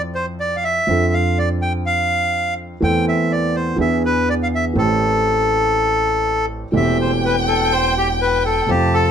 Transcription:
Already playing: F2 F3 C4 E4 A4
0.15 C5
0.40 D5
0.56 F5
0.64 E5
0.87 F2 F3 C4 D4 A4
1.13 F5
1.38 D5
1.62 G5
1.86 F5
2.81 E2 E3 A3 C4 A4 G5
3.09 E5
3.32 D5
3.55 C5
3.76 E2 E3 B3 D4
3.81 G#4 E5
4.05 B4
4.29 D5
4.43 F5
4.55 E5
4.73 A1 A2 E3 A3 C4 G4
4.78 A4
6.72 E1 E2 E3 A3 C4 G4 G5
6.76 E5
7.01 C5
7.25 B4
7.48 A4
7.72 C5
7.98 G4
8.21 B4
8.46 A4
8.66 F2 C3 F3 A3 C4 G4 A5
8.70 F4
8.94 A4

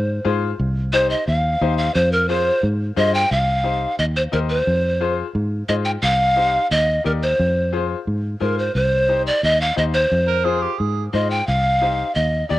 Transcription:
Already playing: G#2 C5
0.24 G#2 F4 G#4 C5
0.59 C2
0.93 D#4 G4 C5
1.10 D#5
1.27 D#2 F5
1.61 D#2 D#4 G4 C5
1.78 F5
1.95 F2 C5
2.12 A#4
2.29 F4 G#4 C5
2.63 G#2
2.96 G2 F4 G#4 C5 D#5
3.14 G5
3.31 C2 F5
3.64 D#4 G4 C5
3.99 D#2 D#5
4.17 C5
4.32 D#2 D#4 G4 A#4 C5
4.50 C5
4.67 F2
5.01 F4 G#4 C5
5.35 G#2
5.69 G#2 F4 G#4 C5 D#5
5.85 G5
6.03 C2 F5
6.36 D#4 G4 C5
6.71 D#2 D#5
7.04 D#2 D#4 G4 A#4 D5
7.23 C5
7.39 F2
7.73 F4 G#4 C5
8.07 G#2
8.41 G#2 F4 G#4 A#4 C5
8.59 C5
8.75 C2 C5
9.09 D#4 G4 C5
9.27 D5
9.43 D#2 D#5
9.61 F5
9.76 D#2 D#4 G4 C5 D#5
9.94 C5
10.12 F2
10.28 A#4
10.44 F4 G#4 C5
10.62 G4
10.78 G#2 G#4
11.13 G#2 F4 G#4 C5 D#5
11.30 G5
11.47 C2 F5
11.81 D#4 G4 C5
12.15 D#2 D#5
12.49 D#2 D#4 G4 D5

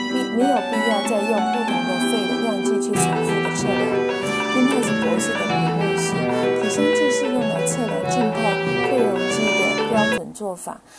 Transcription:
Already playing: E2 B2 A3 C#4 B5
0.09 G3 B3 E4
0.40 F#2 F#5
0.56 A5
0.72 A3 C#4 F#4 B5
0.91 C#6
1.03 A3 C#4 F#4 A5
1.36 A3 C#4 F#4 F#5
1.54 A5
1.67 E2 G5
2.00 B3 E4 G4
2.30 B3 E4 G4
2.64 B3 E4 G4
2.93 E2 E3 F#4 G4, bodhran
3.13 A4, bodhran
3.21 bodhran
3.27 E4 G4 F#5, bodhran
3.45 bodhran
3.59 B2 G4, bodhran
3.76 A4, bodhran
3.91 E4 F#4 G4 B4, bodhran
4.09 C#5, bodhran
4.22 D2 D3 D5, bodhran
4.40 bodhran
4.48 bodhran
4.53 D4 F#4 A4, bodhran
4.71 A4, bodhran
4.83 A2 A3 D5, bodhran
4.87 C#5
5.02 B4, bodhran
5.17 D4 F#4 A4 C#5, bodhran
5.35 D5, bodhran
5.49 E2 E3 F#4, bodhran
5.67 A4, bodhran
5.75 bodhran
5.79 E4 G4 F#5, bodhran
5.98 bodhran
6.11 B2 G4, bodhran
6.29 A4, bodhran
6.43 E4 F#4 G4 B4, bodhran
6.61 C#5, bodhran
6.75 A2 A3 B4, bodhran
6.93 bodhran
7.00 bodhran
7.07 A4 B4 C#5, bodhran
7.24 A4, bodhran
7.38 E2 E3 C#5, bodhran
7.56 B4, bodhran
7.70 A4 B4 C#5, bodhran
7.88 B4, bodhran
8.02 E2 E3 F#4, bodhran
8.20 A4, bodhran
8.28 bodhran
8.34 E4 G4 F#5, bodhran
8.52 bodhran
8.66 B2 G4, bodhran
8.84 A4, bodhran
8.98 E4 F#4 G4 B4, bodhran
9.15 C#5, bodhran
9.30 D2 D3 D5, bodhran
9.47 bodhran
9.56 bodhran
9.60 D4 F#4 A4, bodhran
9.78 A4, bodhran
9.93 A2 A3 C#5, bodhran
10.12 B4, bodhran

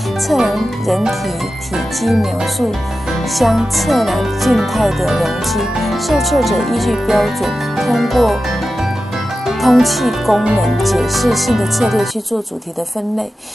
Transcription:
0.05 G1 G2 G4 D5
0.16 G5
0.28 B5
0.38 G1 D3 G3 B3 D4 G4 D5 G5 D6
0.55 B3 G4 C6
0.72 A1 D3 B5
0.89 D5
1.05 B1 D3 G3 B3 D4 G4 D5 G5
1.24 B5
1.39 C2 C3 E4 C6
1.73 E3 G3 C4 E4 C5 G5
1.89 C4 E4 A5
2.06 G1 G2 G5
2.24 C6
2.39 E3 G3 C4 E4 C5 G5
2.73 C2 C3 G3 E4
2.91 E4
3.06 E3 G3 C4 E4 G4 C5 G5
3.23 G3 C4 E4
3.40 G1 G2 E4 E5
3.58 E3 G4
3.73 E3 G3 C4 E4 C5 G5
3.90 C4 E4 G4 E5
4.07 G1 G2 G3 G4 D5
4.25 D4 C5
4.40 D3 G3 B3 G4 B4 D5 G5
4.58 G3 B3 G4 A4
4.74 A1 D3 D4 B4
4.91 D3 C5
5.07 G1 D3 G3 B3 D4 G4 D5 G5
5.25 B3 G4 B4
5.41 F1 F2 A3 A4 C5
5.58 F4 C#5
5.74 F3 A3 C4 F4 G4 C5 D5 A5
5.92 C4 F4 E5
6.08 C2 C3 F4 A4 F5
6.26 F3
6.42 F3 A3 C4 F4 C5 A5
6.59 C4 F4 G4
6.76 G1 G2 G3 G4
6.94 D4
7.09 D3 G3 B3 G4 D5 G5 C6
7.26 G3 B3 G4 A#5
7.42 D2 D3 D4 B5
7.60 D3 A5
7.76 D3 G3 B3 D4 G4 D5 G5
7.93 B3 G4 F5
8.10 C2 C3 G3 C5 E5
8.28 G5
8.44 E3 G3 C4 E4 G4 C5 G5 A5
8.61 G3 C4 E4 F#5
8.78 G2 B2 E4 G5
8.95 E3 C5
9.12 C3 C4 E4 C5 E5 G5
9.30 G4 G5
9.45 D2 D3 A3 A4 F5
9.62 D4 E5
9.79 C2 D3 A3 D4 F4 G4 D5 A5
9.96 A3 D4 F4 C5
10.13 B1 B2 D4 D5
10.18 G4
10.30 D3
10.46 A1 A2 A3 D4 F4 A4 D5 A5
10.64 F4 G4
10.79 G1 G2 G3 G4 D5
10.92 G5
10.98 D4
11.03 B5
11.13 D3 G3 B3 G4 D5 G5 D6
11.31 B3 G4 C6
11.47 D2 A2 D4 B5
11.65 D3 D5
11.80 B2 B3 D4 G4 D5 G5
11.99 G4 B5

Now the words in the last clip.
测量人体体积描述相测量静态的容积。受测者依据标准通过。通气功能解释性的策略去做主题的分类，